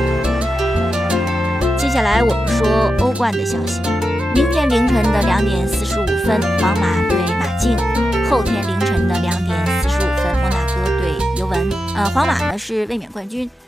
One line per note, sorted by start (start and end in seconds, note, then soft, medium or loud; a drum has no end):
0.00 0.18 C2 medium
0.00 0.23 C3 medium
0.00 0.23 E3 medium
0.00 0.24 A#3 medium
0.00 0.24 C4 medium
0.00 0.23 E4 medium
0.00 0.23 G4 medium
0.00 0.26 C5 medium
0.07 maracas soft
0.23 0.72 C2 medium
0.23 0.40 E3 medium
0.23 0.41 A#3 medium
0.23 0.41 C4 medium
0.23 0.40 E4 medium
0.23 0.43 D5 medium
0.23 0.58 E5 medium
0.23 maracas medium
0.41 0.92 E5 loud
0.41 muted nylon-string guitar stroke medium
0.41 maracas medium
0.59 0.92 G4 medium
0.59 maracas soft
0.74 1.55 F2 loud
0.74 1.09 E3 medium
0.74 1.09 A#3 medium
0.74 1.09 C4 medium
0.74 1.10 E4 medium
0.74 maracas soft
0.92 1.09 F4 medium
0.92 1.13 D5 medium
0.92 maracas medium
1.09 1.60 D3 medium
1.09 1.61 A3 medium
1.09 1.61 C4 medium
1.09 1.27 F4 medium
1.09 1.60 F4 medium
1.09 1.64 C5 medium
1.09 maracas medium
1.27 1.60 A4 medium
1.27 maracas soft
1.44 maracas soft
1.60 2.09 C2 medium
1.60 1.77 A3 medium
1.60 1.77 C4 medium
1.60 1.78 F4 medium
1.60 1.95 C5 medium
1.60 1.81 E5 medium
1.60 maracas medium
1.78 2.30 F5 loud
1.78 muted nylon-string guitar stroke medium
1.78 maracas medium
1.96 2.29 F5 medium
1.96 maracas soft
2.12 2.92 C2 medium
2.12 2.46 D3 medium
2.12 2.47 A3 medium
2.12 2.47 C4 medium
2.12 2.47 F4 medium
2.12 maracas soft
2.30 2.63 A#4 medium
2.30 2.50 E5 medium
2.30 maracas medium
2.47 2.98 C3 medium
2.47 2.98 E3 medium
2.47 2.98 A#3 medium
2.47 2.99 C4 medium
2.47 2.97 E4 medium
2.47 2.99 D5 medium
2.47 maracas medium
2.64 2.98 G4 medium
2.64 maracas soft
2.81 maracas soft
2.98 3.46 G2 medium
2.98 3.15 E3 medium
2.98 3.15 A#3 medium
2.98 3.15 C4 medium
2.98 3.15 E4 medium
2.98 3.32 E5 medium
2.98 maracas medium
3.15 muted nylon-string guitar stroke medium
3.15 maracas medium
3.33 3.66 G4 medium
3.33 maracas soft
3.49 4.30 F2 medium
3.49 3.83 E3 medium
3.49 3.84 A#3 medium
3.49 3.84 C4 medium
3.49 3.84 E4 medium
3.49 maracas soft
3.67 3.83 F4 medium
3.67 maracas medium
3.84 4.35 D3 medium
3.84 4.35 A3 medium
3.84 4.36 C4 medium
3.84 4.01 F4 medium
3.84 4.34 F4 medium
3.84 4.01 A4 medium
3.84 maracas medium
4.01 4.35 A4 medium
4.01 4.21 A#4 medium
4.01 maracas soft
4.18 4.35 C5 medium
4.18 maracas soft
4.35 4.83 C2 medium
4.35 4.52 A3 medium
4.35 4.52 C4 medium
4.35 4.52 F4 medium
4.35 4.69 C5 medium
4.35 4.55 C#5 medium
4.35 maracas medium
4.52 4.70 D5 loud
4.52 muted nylon-string guitar stroke medium
4.52 maracas medium
4.70 4.90 A4 medium
4.70 5.03 F5 medium
4.70 maracas soft
4.87 5.67 C2 medium
4.87 5.20 D3 medium
4.87 5.21 A3 medium
4.87 5.21 C4 medium
4.87 5.06 F4 medium
4.87 5.21 F4 medium
4.87 maracas soft
5.03 5.22 D4 loud
5.03 5.37 A#4 medium
5.03 maracas medium
5.21 5.72 C3 medium
5.21 5.72 E3 medium
5.21 5.72 A#3 medium
5.21 5.73 C4 medium
5.21 5.32 E4 medium
5.21 5.71 E4 medium
5.21 maracas medium
5.38 5.72 G4 medium
5.38 maracas soft
5.55 maracas soft
5.72 6.04 C2 medium
5.72 5.89 E3 medium
5.72 5.90 A#3 soft
5.72 5.89 C4 medium
5.72 5.89 E4 medium
5.72 6.06 E5 medium
5.72 maracas medium
5.90 6.06 E5 medium
5.90 muted nylon-string guitar stroke medium
5.90 maracas medium
6.06 6.22 E2 medium
6.06 6.40 G4 medium
6.06 6.24 G4 soft
6.06 maracas soft
6.24 7.04 F2 loud
6.24 6.57 E3 medium
6.24 6.58 A#3 medium
6.24 6.57 C4 medium
6.24 6.58 E4 medium
6.24 6.44 A#4 medium
6.24 maracas soft
6.41 6.58 F4 medium
6.41 6.62 D5 loud
6.41 maracas medium
6.58 7.08 D3 medium
6.58 7.09 A3 medium
6.58 7.10 C4 medium
6.58 6.75 F4 medium
6.58 7.08 F4 medium
6.58 6.76 C5 loud
6.58 maracas medium
6.76 7.09 A4 medium
6.76 6.96 A#4 medium
6.76 maracas soft
6.93 7.12 A4 loud
6.93 maracas soft
7.09 7.57 F2 medium
7.09 7.26 A3 medium
7.09 7.26 C4 medium
7.09 7.26 F4 medium
7.09 7.30 G4 medium
7.09 7.43 C5 medium
7.09 maracas medium
7.27 7.47 A4 loud
7.27 muted nylon-string guitar stroke medium
7.27 maracas medium
7.44 7.64 C4 medium
7.44 7.77 F5 medium
7.44 maracas soft
7.60 8.40 C2 medium
7.60 7.94 D3 medium
7.60 7.94 A3 medium
7.60 7.94 C4 medium
7.60 7.95 F4 medium
7.60 7.80 F4 medium
7.60 maracas soft
7.78 7.98 A4 medium
7.78 8.11 A#4 medium
7.78 maracas medium
7.94 8.45 C3 medium
7.94 8.45 E3 medium
7.94 8.45 A#3 medium
7.94 8.45 C4 medium
7.94 8.44 E4 medium
7.94 8.12 A#4 loud
7.94 maracas medium
8.12 8.45 G4 medium
8.12 8.32 A4 loud
8.12 maracas soft
8.29 8.46 G4 medium
8.29 maracas soft
8.45 8.94 G2 medium
8.45 8.61 E3 medium
8.45 8.62 A#3 medium
8.45 8.62 C4 medium
8.45 8.62 E4 medium
8.45 8.66 F4 medium
8.45 8.79 E5 medium
8.45 maracas medium
8.62 8.80 E4 medium
8.62 muted nylon-string guitar stroke medium
8.62 maracas medium
8.80 8.91 C4 medium
8.80 9.14 G4 medium
8.80 maracas soft
8.96 9.77 F2 loud
8.96 9.30 E3 soft
8.96 9.31 A#3 medium
8.96 9.31 C4 medium
8.96 9.31 E4 medium
8.96 maracas soft
9.14 9.31 F4 medium
9.14 maracas medium
9.31 9.65 F4 medium
9.31 maracas medium
9.49 9.65 A3 medium
9.49 maracas soft
9.66 9.82 C4 loud
9.66 9.99 A4 medium
9.66 maracas soft
9.82 10.30 C2 medium
9.82 10.36 D4 loud
9.82 maracas medium
10.00 10.17 F5 medium
10.00 maracas medium
10.17 10.50 C5 medium
10.17 maracas soft
10.33 11.13 C2 medium
10.33 10.53 C4 medium
10.33 maracas soft
10.51 11.19 A#3 medium
10.51 10.84 E5 medium
10.51 maracas medium
10.68 maracas medium
10.85 11.19 G4 medium
10.85 maracas soft
11.02 maracas soft
11.19 11.67 C2 medium
11.19 11.53 A#4 medium
11.19 maracas medium
11.36 maracas medium
11.54 11.70 G4 medium
11.54 maracas soft
11.70 12.50 F2 medium
11.70 12.04 E4 medium
11.70 maracas soft
11.88 maracas medium
12.05 12.38 F4 medium
12.05 maracas medium
12.22 12.30 C4 medium
12.22 maracas soft
12.39 12.51 D4 loud
12.39 12.51 A4 medium
12.39 maracas soft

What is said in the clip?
接下来我们说欧冠的消息，明天凌晨的两点四十五分，皇马对马竞。后天凌晨的两点四十五分，摩纳哥对尤文。呃，皇马呢是卫冕冠军，